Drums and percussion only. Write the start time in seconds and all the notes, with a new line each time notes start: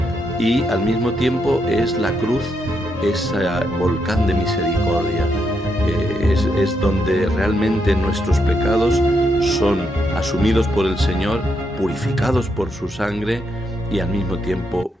4.16 taiko
4.75 taiko
5.19 taiko
5.78 taiko
6.23 taiko
6.83 taiko
7.27 taiko
7.86 taiko
8.31 taiko
8.91 taiko
9.36 taiko
9.96 taiko
10.40 taiko
10.99 taiko
11.43 taiko
12.02 taiko low-mid
12.18 taiko low-mid
12.33 taiko low
12.47 taiko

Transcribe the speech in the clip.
Y al mismo tiempo es la cruz ese volcán de misericordia, eh, es, es donde realmente nuestros pecados son asumidos por el Señor, purificados por su sangre y al mismo tiempo